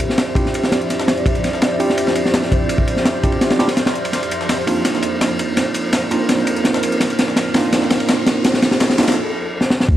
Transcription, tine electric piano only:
Already playing: C4 D4 E4 F4 G4
0.36 C4 D4 E4 F4 G4
1.80 C4 D4 E4 F4 G4
3.23 C4 D4 E4 F4 G4
3.59 C4 D4 E4 F4 G4
4.67 A#3 C4 D4 D#4 F4
6.11 A#3 C4 D4 D#4 F4
7.54 A#3 C4 D4 D#4 F4
8.98 A#3 C4 D4 D#4 F4

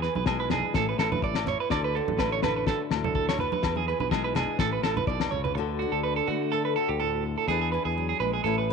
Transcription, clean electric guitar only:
0.02 B4
0.16 B4
0.27 G#4
0.40 B4
0.51 G#4
0.75 A4
0.89 B4
0.99 A4
1.12 B4
1.24 D5
1.48 C#5
1.60 B4
1.71 D5
1.84 B4
1.95 A4
2.19 B4
2.32 C#5
2.43 B4
2.56 B4
2.67 A4
3.04 A4
3.15 A4
3.29 C#5
3.40 B4
3.53 B4
3.77 G#4
3.88 B4
4.00 B4
4.11 G#4
4.24 B4
4.36 G#4
4.60 A4
4.73 B4
4.84 A4
4.97 B4
5.07 D5
5.31 C#5
5.44 B4
5.55 muted clean electric guitar stroke
5.79 F#4
5.92 A4
6.03 B4
6.16 A4
6.28 F#4
6.52 A4
6.65 B4
6.76 A4
6.89 G4
7.00 A4
7.38 A4
7.48 G#4
7.61 G#4
7.72 B4
7.85 G#4
8.09 G#4
8.20 B4
8.33 G#4
8.44 A4
8.58 B4

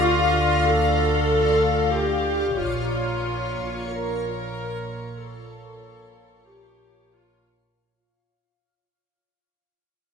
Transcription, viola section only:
0.02 F4
0.67 A4
1.96 G4
2.60 F4
3.89 A#4
5.19 A4
6.48 G4
7.13 F4

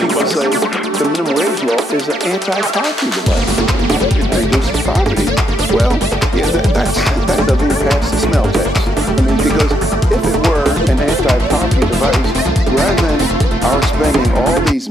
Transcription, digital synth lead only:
0.09 G4
0.20 G4
0.31 D5
0.41 G4
0.52 G4
0.62 D5
0.73 G4
0.83 G4
0.94 D5
1.04 G4
1.15 G4
1.26 D5
1.36 G4
1.47 G4
1.57 C5
1.68 G4
1.78 G4
1.89 D5
2.00 G4
2.10 G4
2.21 F5
2.31 G4
2.42 G5
2.52 G4
2.63 F5
2.74 G4
3.26 D5
3.37 G4
3.47 G4
3.58 G4
3.69 D5
3.79 G4
3.90 G4
4.00 D5
4.11 G4
4.21 G4
4.32 D5
4.43 G4
4.53 G4
4.64 D5
4.74 G4
4.85 G4
4.95 C5
5.06 G4
5.16 G4
5.27 D5
5.37 G4
5.48 G4
5.59 F5
5.69 G4
5.80 G5
5.90 G4
6.01 F5
6.11 G4
6.22 D#5
6.33 G4
6.43 C5
6.54 G4
6.64 D5
6.75 G4
6.85 G4
6.96 G4
7.07 D5
7.17 G4
7.28 G4
7.38 D5
7.49 G4
7.59 G4
7.70 D5
7.81 G4
7.91 G4
8.02 D5
8.12 G4
8.23 G4
8.33 C5
8.44 G4
8.54 G4
8.65 D5
8.76 G4
8.86 G4
8.97 F5
9.07 G4
9.18 G5
9.28 G4
9.39 F5
9.49 G4
9.60 D#5
9.71 G4
9.81 D5
9.92 G4
10.02 C5
10.13 F4
10.23 F4
10.34 F4
10.45 D5
10.55 F4
10.66 F4
10.76 C5
10.87 F4
10.97 F4
11.08 C5
11.18 F4
11.29 F4
11.40 D5
11.50 F4
11.61 F4
11.71 C5
11.82 F4
11.92 F4
12.03 C5
12.13 F4
12.24 F4
12.35 E5
12.45 F4
12.56 F5
12.66 F4
12.77 E5
12.88 F4
12.98 D5
13.09 F4
13.19 B4
13.30 F4
13.40 C5
13.51 F4
13.61 F4
13.72 F4
13.83 D5
13.93 F4
14.04 F4
14.14 C5
14.25 F4
14.35 F4
14.46 C5
14.56 F4
14.67 F4

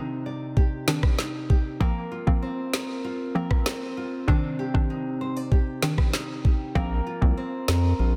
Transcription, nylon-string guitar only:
Already playing: C3 C4 D#4 G4 D5
0.26 D5
0.57 G4
0.88 D5
1.19 D#4
1.50 G4
1.81 A#3 A#4
2.12 F4
2.42 C4
2.73 A#4
3.04 F4
3.35 A#4
3.66 C4
3.97 F4
4.28 C3 D5
4.59 G4
4.90 D#4
5.21 C5
5.36 D5
5.52 G4
5.83 D5
6.14 D#4
6.45 G4
6.76 A#3 A#4
7.07 F4
7.37 C4
7.68 A#4
7.99 F4

